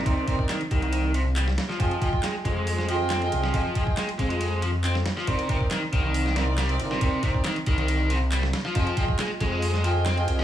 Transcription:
<<
  \new Staff \with { instrumentName = "String section" } { \time 4/4 \key c \minor \tempo 4 = 138 <c' ees' bes' d''>16 r16 <c' ees' bes' d''>16 r2. r16 | <f' aes' ees'' g''>8 <f' aes' ees'' g''>16 r4. r16 <f' aes' ees'' g''>8. <f' aes' ees'' g''>16 r8 | <f' aes' ees'' g''>16 r16 <f' aes' ees'' g''>16 r2. r16 | <c' ees' bes' d''>8 <c' ees' bes' d''>16 r4. r16 <c' ees' bes' d''>8. <c' ees' bes' d''>16 r8 |
<c' ees' bes' d''>16 r16 <c' ees' bes' d''>16 r2. r16 | <f' aes' ees'' g''>8 <f' aes' ees'' g''>16 r4. r16 <f' aes' ees'' g''>8. <f' aes' ees'' g''>16 r8 | }
  \new Staff \with { instrumentName = "Overdriven electric guitar" } { \clef bass \time 4/4 \key c \minor c8 c16 r16 ees16 r16 ees16 ees8. c16 r16 g16 r8 f16 | f8 f16 r16 aes16 r16 aes16 aes8. f16 r16 c'16 r8 f16 | f8 f16 r16 aes16 r16 aes16 aes8. f16 r16 c'16 r8 f16 | c8 c16 r16 ees16 r16 ees16 ees8. c16 r16 g16 r8 c16 |
c8 c16 r16 ees16 r16 ees16 ees8. c16 r16 g16 r8 f16 | f8 f16 r16 aes16 r16 aes16 aes8. f16 r16 c'16 r8 f16 | }
  \new Staff \with { instrumentName = "Detuned saw bass" } { \clef bass \time 4/4 \key c \minor c,8 r4 c,2 r8 | f,8 r4 f,2 c,8 | f,8 r4 f,2 r8 | c,8 r4 c,2 g,,8 |
c,8 r4 c,2 r8 | f,8 r4 f,2 c,8 | }
  \new DrumStaff \with { instrumentName = "Drums" } \drummode { \time 4/4 <bd cymr>8 <bd cymr>16 bd16 <hc cymr sn>16 cymr16 <bd cymr>16 cymr16 cymr8 cymr8 <hc cymr>16 sn16 <cymr sn>16 sn16 | <bd cymr>16 cymr16 <bd cymr>16 bd16 <hc cymr sn>8 <bd cymr>8 hho16 sn16 cymr8 <hc cymr sn>16 cymr16 cymr16 sn16 | <bd cymr>8 <bd cymr>16 bd16 <hc cymr sn>16 cymr16 <bd cymr>16 cymr16 cymr8 cymr8 <hc cymr>16 sn16 <cymr sn>16 sn16 | <bd cymr>16 cymr16 <bd cymr>16 bd16 <hc cymr sn>8 <bd cymr>8 hho16 sn16 <cymr sn>8 <hc cymr sn>16 cymr16 cymr16 sn16 |
<bd cymr>8 <bd cymr>16 bd16 <hc cymr sn>16 cymr16 <bd cymr>16 cymr16 cymr8 cymr8 <hc cymr>16 sn16 <cymr sn>16 sn16 | <bd cymr>16 cymr16 <bd cymr>16 bd16 <hc cymr sn>8 <bd cymr>8 hho16 sn16 cymr8 <hc cymr sn>16 cymr16 cymr16 sn16 | }
>>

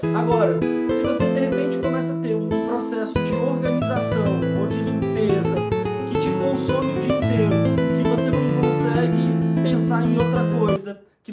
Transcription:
\new Staff \with { instrumentName = "Nylon-string guitar" } { \time 3/4 \key a \minor \tempo 4 = 101 << { <e' gis'>8 <f' a'>8 <gis' b'>8 <a' c''>16 <b' d''>16 <a' c''>8 <g' b'>8 | <e' b'>4 <e' a'>4 b'16 c''8 d''16 | e''16 d''16 b'16 c''16 b'8 a'8 g'8 fis'16 a'16 | gis'16 a'16 gis'8 a'4 b'16 c''8 d''16 |
e''8 d''16 c''16 b'8 a'16 c''16 b'8 a'8 | f'4 e'4 b'16 c''8 d''16 | } \\ { e4 <b e'>4 <f a c'>4 | e4 <a c'>4 <e gis b>4 | a,16 a16 e16 c'16 e16 a16 e16 c'16 e16 a16 e16 c'16 | a,16 fis16 fis'16 c'16 ees16 fis16 fis'16 c'16 ees16 fis16 fis'16 c'16 |
a,16 e16 e'16 c'16 a16 e16 e'16 c'16 d16 f16 f'16 d'16 | e16 a16 c'16 a16 c'16 a16 c'16 a16 e16 gis16 gis'16 b16 | } >> }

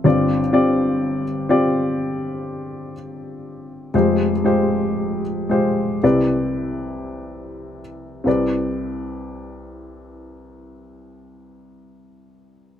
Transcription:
<<
  \new Staff \with { instrumentName = "Upright piano" } { \time 4/4 \key c \major \tempo 4 = 56 <c' f' g' d''>8 <c' f' g' d''>8. r16 <c' f' g' d''>4. r4 | <aes f' g' c''>8 <aes f' g' c''>8. r16 <aes f' g' c''>8 <c' e' b' d''>4. r8 | <c' e' b' d''>1 | }
  \new Staff \with { instrumentName = "Upright piano" } { \clef bass \time 4/4 \key c \major <g,, g,>1 | <f,, f,>2 <c, c>2 | c,1 | }
>>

